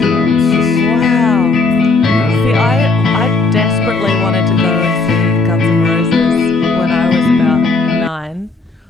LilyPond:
\new Staff \with { instrumentName = "Clean electric guitar" } { \time 4/4 \key e \major \tempo 4 = 118 <e gis b e'>8 <gis b e'>8 <e gis b e'>8 <gis b e'>8 <e gis b e'>4 <e gis b e'>8 <gis b e'>8 | <a, e a cis' e'>8 <a cis' e'>8 <e a cis' e'>8 <a cis' e'>8 <a, e a cis' e'>4 <e a cis' e'>8 <a cis' e'>8 | <a, e a cis' e'>8 <a cis' e'>8 <e a cis' e'>8 <a cis' e'>8 <a, e a cis' e'>4 <e a cis' e'>8 <a cis' e'>8 | <e gis b e'>8 <gis b e'>8 <e gis b e'>8 <gis b e'>8 <e gis b e'>4 <e gis b e'>8 <gis b e'>8 | }